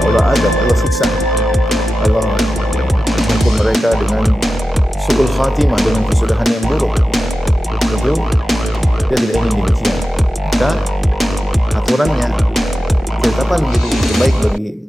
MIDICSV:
0, 0, Header, 1, 7, 480
1, 0, Start_track
1, 0, Key_signature, 0, "minor"
1, 0, Tempo, 338983
1, 984, Time_signature, 4, 2, 24, 8
1, 20644, End_track
2, 0, Start_track
2, 0, Title_t, "String section"
2, 0, Program_c, 0, 48
2, 0, Note_on_c, 0, 57, 83
2, 0, Note_on_c, 0, 69, 76
2, 0, Note_on_c, 0, 74, 86
2, 0, Note_on_c, 0, 93, 86
2, 4823, Note_off_c, 0, 57, 0
2, 4824, Note_off_c, 0, 74, 0
2, 4825, Note_off_c, 0, 69, 0
2, 4848, Note_off_c, 0, 93, 0
2, 20644, End_track
3, 0, Start_track
3, 0, Title_t, "Ambient pad"
3, 0, Program_c, 1, 92
3, 0, Note_on_c, 1, 52, 93
3, 0, Note_on_c, 1, 64, 78
3, 0, Note_on_c, 1, 69, 82
3, 0, Note_on_c, 1, 72, 97
3, 4768, Note_off_c, 1, 52, 0
3, 4768, Note_off_c, 1, 64, 0
3, 4768, Note_off_c, 1, 69, 0
3, 4791, Note_off_c, 1, 72, 0
3, 20184, Note_on_c, 1, 52, 89
3, 20644, Note_off_c, 1, 52, 0
3, 20644, End_track
4, 0, Start_track
4, 0, Title_t, "Wobble bass"
4, 0, Program_c, 2, 39
4, 24, Note_on_c, 2, 36, 95
4, 244, Note_off_c, 2, 36, 0
4, 263, Note_on_c, 2, 33, 100
4, 724, Note_off_c, 2, 33, 0
4, 744, Note_on_c, 2, 33, 100
4, 964, Note_off_c, 2, 33, 0
4, 983, Note_on_c, 2, 33, 99
4, 1204, Note_off_c, 2, 33, 0
4, 1464, Note_on_c, 2, 31, 97
4, 1685, Note_off_c, 2, 31, 0
4, 1703, Note_on_c, 2, 33, 101
4, 3604, Note_off_c, 2, 33, 0
4, 3625, Note_on_c, 2, 33, 100
4, 3845, Note_off_c, 2, 33, 0
4, 3864, Note_on_c, 2, 36, 100
4, 4085, Note_off_c, 2, 36, 0
4, 4104, Note_on_c, 2, 33, 102
4, 4805, Note_off_c, 2, 33, 0
4, 4824, Note_on_c, 2, 33, 97
4, 5285, Note_off_c, 2, 33, 0
4, 5545, Note_on_c, 2, 33, 97
4, 6245, Note_off_c, 2, 33, 0
4, 6265, Note_on_c, 2, 28, 100
4, 6965, Note_off_c, 2, 28, 0
4, 6984, Note_on_c, 2, 31, 99
4, 8165, Note_off_c, 2, 31, 0
4, 8183, Note_on_c, 2, 31, 103
4, 8644, Note_off_c, 2, 31, 0
4, 8663, Note_on_c, 2, 33, 98
4, 9124, Note_off_c, 2, 33, 0
4, 9383, Note_on_c, 2, 33, 98
4, 10084, Note_off_c, 2, 33, 0
4, 10104, Note_on_c, 2, 28, 104
4, 10805, Note_off_c, 2, 28, 0
4, 10823, Note_on_c, 2, 33, 99
4, 11524, Note_off_c, 2, 33, 0
4, 11544, Note_on_c, 2, 33, 92
4, 12485, Note_off_c, 2, 33, 0
4, 12503, Note_on_c, 2, 33, 93
4, 12964, Note_off_c, 2, 33, 0
4, 13224, Note_on_c, 2, 33, 96
4, 13925, Note_off_c, 2, 33, 0
4, 13943, Note_on_c, 2, 28, 98
4, 14644, Note_off_c, 2, 28, 0
4, 14664, Note_on_c, 2, 31, 100
4, 15845, Note_off_c, 2, 31, 0
4, 15864, Note_on_c, 2, 31, 100
4, 16325, Note_off_c, 2, 31, 0
4, 16344, Note_on_c, 2, 33, 101
4, 16805, Note_off_c, 2, 33, 0
4, 17064, Note_on_c, 2, 33, 99
4, 17765, Note_off_c, 2, 33, 0
4, 17784, Note_on_c, 2, 28, 101
4, 18484, Note_off_c, 2, 28, 0
4, 18504, Note_on_c, 2, 33, 98
4, 19205, Note_off_c, 2, 33, 0
4, 19224, Note_on_c, 2, 33, 92
4, 19925, Note_off_c, 2, 33, 0
4, 19944, Note_on_c, 2, 40, 96
4, 20165, Note_off_c, 2, 40, 0
4, 20184, Note_on_c, 2, 33, 96
4, 20644, Note_off_c, 2, 33, 0
4, 20644, End_track
5, 0, Start_track
5, 0, Title_t, "Reverse cymbal"
5, 0, Program_c, 3, 119
5, 19223, Note_on_c, 3, 60, 62
5, 20183, Note_off_c, 3, 60, 0
5, 20644, End_track
6, 0, Start_track
6, 0, Title_t, "Zap"
6, 0, Program_c, 4, 103
6, 12383, Note_on_c, 4, 60, 64
6, 12503, Note_off_c, 4, 60, 0
6, 20644, End_track
7, 0, Start_track
7, 0, Title_t, "Drums"
7, 23, Note_on_c, 9, 42, 94
7, 165, Note_off_c, 9, 42, 0
7, 263, Note_on_c, 9, 36, 102
7, 264, Note_on_c, 9, 42, 70
7, 404, Note_off_c, 9, 36, 0
7, 405, Note_off_c, 9, 42, 0
7, 503, Note_on_c, 9, 38, 118
7, 503, Note_on_c, 9, 42, 88
7, 623, Note_on_c, 9, 37, 52
7, 645, Note_off_c, 9, 38, 0
7, 645, Note_off_c, 9, 42, 0
7, 744, Note_on_c, 9, 42, 65
7, 764, Note_off_c, 9, 37, 0
7, 864, Note_on_c, 9, 37, 31
7, 885, Note_off_c, 9, 42, 0
7, 983, Note_on_c, 9, 36, 116
7, 984, Note_on_c, 9, 42, 94
7, 1005, Note_off_c, 9, 37, 0
7, 1124, Note_off_c, 9, 36, 0
7, 1125, Note_off_c, 9, 42, 0
7, 1223, Note_on_c, 9, 36, 55
7, 1224, Note_on_c, 9, 42, 71
7, 1345, Note_on_c, 9, 37, 35
7, 1364, Note_off_c, 9, 36, 0
7, 1366, Note_off_c, 9, 42, 0
7, 1464, Note_on_c, 9, 38, 115
7, 1464, Note_on_c, 9, 42, 98
7, 1486, Note_off_c, 9, 37, 0
7, 1606, Note_off_c, 9, 38, 0
7, 1606, Note_off_c, 9, 42, 0
7, 1704, Note_on_c, 9, 42, 71
7, 1845, Note_off_c, 9, 42, 0
7, 1943, Note_on_c, 9, 42, 92
7, 2085, Note_off_c, 9, 42, 0
7, 2183, Note_on_c, 9, 36, 98
7, 2184, Note_on_c, 9, 42, 69
7, 2325, Note_off_c, 9, 36, 0
7, 2325, Note_off_c, 9, 42, 0
7, 2423, Note_on_c, 9, 38, 117
7, 2423, Note_on_c, 9, 42, 95
7, 2544, Note_on_c, 9, 37, 54
7, 2565, Note_off_c, 9, 38, 0
7, 2565, Note_off_c, 9, 42, 0
7, 2664, Note_on_c, 9, 42, 68
7, 2685, Note_off_c, 9, 37, 0
7, 2806, Note_off_c, 9, 42, 0
7, 2904, Note_on_c, 9, 36, 116
7, 2904, Note_on_c, 9, 42, 97
7, 3045, Note_off_c, 9, 36, 0
7, 3045, Note_off_c, 9, 42, 0
7, 3144, Note_on_c, 9, 42, 74
7, 3265, Note_on_c, 9, 37, 35
7, 3286, Note_off_c, 9, 42, 0
7, 3384, Note_on_c, 9, 38, 119
7, 3384, Note_on_c, 9, 42, 102
7, 3407, Note_off_c, 9, 37, 0
7, 3525, Note_off_c, 9, 38, 0
7, 3525, Note_off_c, 9, 42, 0
7, 3624, Note_on_c, 9, 42, 69
7, 3766, Note_off_c, 9, 42, 0
7, 3864, Note_on_c, 9, 42, 97
7, 4005, Note_off_c, 9, 42, 0
7, 4104, Note_on_c, 9, 36, 107
7, 4104, Note_on_c, 9, 42, 73
7, 4246, Note_off_c, 9, 36, 0
7, 4246, Note_off_c, 9, 42, 0
7, 4344, Note_on_c, 9, 38, 68
7, 4344, Note_on_c, 9, 42, 102
7, 4486, Note_off_c, 9, 38, 0
7, 4486, Note_off_c, 9, 42, 0
7, 4504, Note_on_c, 9, 38, 82
7, 4584, Note_on_c, 9, 42, 68
7, 4646, Note_off_c, 9, 38, 0
7, 4663, Note_on_c, 9, 38, 94
7, 4726, Note_off_c, 9, 42, 0
7, 4805, Note_off_c, 9, 38, 0
7, 4824, Note_on_c, 9, 36, 122
7, 4824, Note_on_c, 9, 42, 100
7, 4824, Note_on_c, 9, 49, 106
7, 4966, Note_off_c, 9, 36, 0
7, 4966, Note_off_c, 9, 42, 0
7, 4966, Note_off_c, 9, 49, 0
7, 5064, Note_on_c, 9, 36, 60
7, 5065, Note_on_c, 9, 42, 75
7, 5206, Note_off_c, 9, 36, 0
7, 5207, Note_off_c, 9, 42, 0
7, 5304, Note_on_c, 9, 38, 123
7, 5304, Note_on_c, 9, 42, 97
7, 5446, Note_off_c, 9, 38, 0
7, 5446, Note_off_c, 9, 42, 0
7, 5544, Note_on_c, 9, 37, 35
7, 5544, Note_on_c, 9, 42, 72
7, 5664, Note_off_c, 9, 37, 0
7, 5664, Note_on_c, 9, 37, 38
7, 5686, Note_off_c, 9, 42, 0
7, 5784, Note_on_c, 9, 42, 94
7, 5805, Note_off_c, 9, 37, 0
7, 5925, Note_off_c, 9, 42, 0
7, 6024, Note_on_c, 9, 36, 101
7, 6024, Note_on_c, 9, 42, 74
7, 6166, Note_off_c, 9, 36, 0
7, 6166, Note_off_c, 9, 42, 0
7, 6265, Note_on_c, 9, 38, 114
7, 6265, Note_on_c, 9, 42, 96
7, 6406, Note_off_c, 9, 38, 0
7, 6406, Note_off_c, 9, 42, 0
7, 6505, Note_on_c, 9, 42, 69
7, 6646, Note_off_c, 9, 42, 0
7, 6744, Note_on_c, 9, 36, 126
7, 6744, Note_on_c, 9, 42, 90
7, 6885, Note_off_c, 9, 36, 0
7, 6886, Note_off_c, 9, 42, 0
7, 6983, Note_on_c, 9, 42, 70
7, 7125, Note_off_c, 9, 42, 0
7, 7223, Note_on_c, 9, 38, 126
7, 7223, Note_on_c, 9, 42, 96
7, 7365, Note_off_c, 9, 38, 0
7, 7365, Note_off_c, 9, 42, 0
7, 7463, Note_on_c, 9, 42, 68
7, 7584, Note_on_c, 9, 37, 37
7, 7605, Note_off_c, 9, 42, 0
7, 7703, Note_on_c, 9, 42, 96
7, 7725, Note_off_c, 9, 37, 0
7, 7845, Note_off_c, 9, 42, 0
7, 7943, Note_on_c, 9, 36, 108
7, 7944, Note_on_c, 9, 42, 67
7, 8064, Note_on_c, 9, 37, 35
7, 8085, Note_off_c, 9, 36, 0
7, 8085, Note_off_c, 9, 42, 0
7, 8184, Note_on_c, 9, 38, 123
7, 8184, Note_on_c, 9, 42, 94
7, 8205, Note_off_c, 9, 37, 0
7, 8326, Note_off_c, 9, 38, 0
7, 8326, Note_off_c, 9, 42, 0
7, 8424, Note_on_c, 9, 42, 67
7, 8566, Note_off_c, 9, 42, 0
7, 8663, Note_on_c, 9, 36, 127
7, 8664, Note_on_c, 9, 42, 92
7, 8805, Note_off_c, 9, 36, 0
7, 8806, Note_off_c, 9, 42, 0
7, 8903, Note_on_c, 9, 36, 61
7, 8905, Note_on_c, 9, 42, 68
7, 9045, Note_off_c, 9, 36, 0
7, 9046, Note_off_c, 9, 42, 0
7, 9145, Note_on_c, 9, 38, 124
7, 9145, Note_on_c, 9, 42, 92
7, 9287, Note_off_c, 9, 38, 0
7, 9287, Note_off_c, 9, 42, 0
7, 9385, Note_on_c, 9, 37, 37
7, 9385, Note_on_c, 9, 42, 67
7, 9505, Note_off_c, 9, 37, 0
7, 9505, Note_on_c, 9, 37, 35
7, 9527, Note_off_c, 9, 42, 0
7, 9625, Note_on_c, 9, 42, 87
7, 9647, Note_off_c, 9, 37, 0
7, 9766, Note_off_c, 9, 42, 0
7, 9863, Note_on_c, 9, 36, 116
7, 9865, Note_on_c, 9, 42, 67
7, 10005, Note_off_c, 9, 36, 0
7, 10006, Note_off_c, 9, 42, 0
7, 10104, Note_on_c, 9, 38, 124
7, 10104, Note_on_c, 9, 42, 91
7, 10246, Note_off_c, 9, 38, 0
7, 10246, Note_off_c, 9, 42, 0
7, 10345, Note_on_c, 9, 42, 64
7, 10486, Note_off_c, 9, 42, 0
7, 10583, Note_on_c, 9, 36, 125
7, 10584, Note_on_c, 9, 42, 89
7, 10724, Note_off_c, 9, 36, 0
7, 10725, Note_off_c, 9, 42, 0
7, 10824, Note_on_c, 9, 42, 65
7, 10966, Note_off_c, 9, 42, 0
7, 11064, Note_on_c, 9, 38, 123
7, 11064, Note_on_c, 9, 42, 87
7, 11206, Note_off_c, 9, 38, 0
7, 11206, Note_off_c, 9, 42, 0
7, 11304, Note_on_c, 9, 42, 66
7, 11424, Note_on_c, 9, 37, 34
7, 11446, Note_off_c, 9, 42, 0
7, 11544, Note_on_c, 9, 42, 85
7, 11566, Note_off_c, 9, 37, 0
7, 11686, Note_off_c, 9, 42, 0
7, 11783, Note_on_c, 9, 36, 109
7, 11784, Note_on_c, 9, 42, 65
7, 11905, Note_on_c, 9, 37, 32
7, 11925, Note_off_c, 9, 36, 0
7, 11926, Note_off_c, 9, 42, 0
7, 12025, Note_on_c, 9, 38, 127
7, 12025, Note_on_c, 9, 42, 87
7, 12046, Note_off_c, 9, 37, 0
7, 12166, Note_off_c, 9, 38, 0
7, 12166, Note_off_c, 9, 42, 0
7, 12265, Note_on_c, 9, 42, 61
7, 12406, Note_off_c, 9, 42, 0
7, 12503, Note_on_c, 9, 36, 118
7, 12505, Note_on_c, 9, 42, 89
7, 12645, Note_off_c, 9, 36, 0
7, 12646, Note_off_c, 9, 42, 0
7, 12743, Note_on_c, 9, 36, 59
7, 12744, Note_on_c, 9, 42, 64
7, 12885, Note_off_c, 9, 36, 0
7, 12886, Note_off_c, 9, 42, 0
7, 12984, Note_on_c, 9, 38, 121
7, 12984, Note_on_c, 9, 42, 88
7, 13126, Note_off_c, 9, 38, 0
7, 13126, Note_off_c, 9, 42, 0
7, 13224, Note_on_c, 9, 37, 32
7, 13224, Note_on_c, 9, 42, 66
7, 13344, Note_off_c, 9, 37, 0
7, 13344, Note_on_c, 9, 37, 35
7, 13366, Note_off_c, 9, 42, 0
7, 13464, Note_on_c, 9, 42, 89
7, 13486, Note_off_c, 9, 37, 0
7, 13606, Note_off_c, 9, 42, 0
7, 13703, Note_on_c, 9, 36, 103
7, 13704, Note_on_c, 9, 42, 64
7, 13845, Note_off_c, 9, 36, 0
7, 13846, Note_off_c, 9, 42, 0
7, 13945, Note_on_c, 9, 38, 119
7, 13945, Note_on_c, 9, 42, 90
7, 14087, Note_off_c, 9, 38, 0
7, 14087, Note_off_c, 9, 42, 0
7, 14184, Note_on_c, 9, 42, 63
7, 14326, Note_off_c, 9, 42, 0
7, 14424, Note_on_c, 9, 36, 117
7, 14424, Note_on_c, 9, 42, 90
7, 14565, Note_off_c, 9, 36, 0
7, 14566, Note_off_c, 9, 42, 0
7, 14664, Note_on_c, 9, 42, 71
7, 14806, Note_off_c, 9, 42, 0
7, 14904, Note_on_c, 9, 38, 115
7, 14904, Note_on_c, 9, 42, 91
7, 15045, Note_off_c, 9, 38, 0
7, 15045, Note_off_c, 9, 42, 0
7, 15145, Note_on_c, 9, 42, 65
7, 15264, Note_on_c, 9, 37, 35
7, 15286, Note_off_c, 9, 42, 0
7, 15384, Note_on_c, 9, 42, 97
7, 15406, Note_off_c, 9, 37, 0
7, 15525, Note_off_c, 9, 42, 0
7, 15623, Note_on_c, 9, 36, 107
7, 15624, Note_on_c, 9, 42, 68
7, 15744, Note_on_c, 9, 37, 32
7, 15765, Note_off_c, 9, 36, 0
7, 15766, Note_off_c, 9, 42, 0
7, 15863, Note_on_c, 9, 38, 118
7, 15863, Note_on_c, 9, 42, 90
7, 15885, Note_off_c, 9, 37, 0
7, 16005, Note_off_c, 9, 38, 0
7, 16005, Note_off_c, 9, 42, 0
7, 16104, Note_on_c, 9, 42, 68
7, 16246, Note_off_c, 9, 42, 0
7, 16343, Note_on_c, 9, 36, 116
7, 16343, Note_on_c, 9, 42, 98
7, 16485, Note_off_c, 9, 36, 0
7, 16485, Note_off_c, 9, 42, 0
7, 16583, Note_on_c, 9, 36, 58
7, 16584, Note_on_c, 9, 42, 71
7, 16725, Note_off_c, 9, 36, 0
7, 16725, Note_off_c, 9, 42, 0
7, 16823, Note_on_c, 9, 38, 110
7, 16823, Note_on_c, 9, 42, 96
7, 16965, Note_off_c, 9, 38, 0
7, 16965, Note_off_c, 9, 42, 0
7, 17064, Note_on_c, 9, 37, 33
7, 17064, Note_on_c, 9, 42, 72
7, 17184, Note_off_c, 9, 37, 0
7, 17184, Note_on_c, 9, 37, 36
7, 17206, Note_off_c, 9, 42, 0
7, 17304, Note_on_c, 9, 42, 92
7, 17325, Note_off_c, 9, 37, 0
7, 17446, Note_off_c, 9, 42, 0
7, 17543, Note_on_c, 9, 36, 98
7, 17544, Note_on_c, 9, 42, 69
7, 17685, Note_off_c, 9, 36, 0
7, 17686, Note_off_c, 9, 42, 0
7, 17784, Note_on_c, 9, 38, 114
7, 17784, Note_on_c, 9, 42, 98
7, 17925, Note_off_c, 9, 38, 0
7, 17925, Note_off_c, 9, 42, 0
7, 18024, Note_on_c, 9, 42, 67
7, 18166, Note_off_c, 9, 42, 0
7, 18263, Note_on_c, 9, 36, 115
7, 18265, Note_on_c, 9, 42, 100
7, 18405, Note_off_c, 9, 36, 0
7, 18406, Note_off_c, 9, 42, 0
7, 18504, Note_on_c, 9, 42, 74
7, 18645, Note_off_c, 9, 42, 0
7, 18744, Note_on_c, 9, 38, 114
7, 18744, Note_on_c, 9, 42, 97
7, 18886, Note_off_c, 9, 38, 0
7, 18886, Note_off_c, 9, 42, 0
7, 18984, Note_on_c, 9, 42, 73
7, 19105, Note_on_c, 9, 37, 37
7, 19126, Note_off_c, 9, 42, 0
7, 19225, Note_on_c, 9, 42, 95
7, 19246, Note_off_c, 9, 37, 0
7, 19366, Note_off_c, 9, 42, 0
7, 19463, Note_on_c, 9, 36, 107
7, 19465, Note_on_c, 9, 42, 71
7, 19585, Note_on_c, 9, 37, 34
7, 19605, Note_off_c, 9, 36, 0
7, 19606, Note_off_c, 9, 42, 0
7, 19705, Note_on_c, 9, 38, 67
7, 19705, Note_on_c, 9, 42, 99
7, 19726, Note_off_c, 9, 37, 0
7, 19823, Note_on_c, 9, 36, 59
7, 19846, Note_off_c, 9, 38, 0
7, 19846, Note_off_c, 9, 42, 0
7, 19865, Note_on_c, 9, 38, 83
7, 19945, Note_on_c, 9, 42, 68
7, 19965, Note_off_c, 9, 36, 0
7, 20006, Note_off_c, 9, 38, 0
7, 20025, Note_on_c, 9, 38, 95
7, 20087, Note_off_c, 9, 42, 0
7, 20166, Note_off_c, 9, 38, 0
7, 20183, Note_on_c, 9, 36, 121
7, 20184, Note_on_c, 9, 42, 96
7, 20325, Note_off_c, 9, 36, 0
7, 20326, Note_off_c, 9, 42, 0
7, 20423, Note_on_c, 9, 36, 59
7, 20425, Note_on_c, 9, 42, 70
7, 20565, Note_off_c, 9, 36, 0
7, 20567, Note_off_c, 9, 42, 0
7, 20644, End_track
0, 0, End_of_file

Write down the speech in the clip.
Allah azab, Allah siksa. Allah hukum mereka dengan su'ul khatimah dengan kesudahan yang buruk ya. Tentu kita tidak ingin demikian. Maka aturannya ketetapan menjadi yang terbaik bagi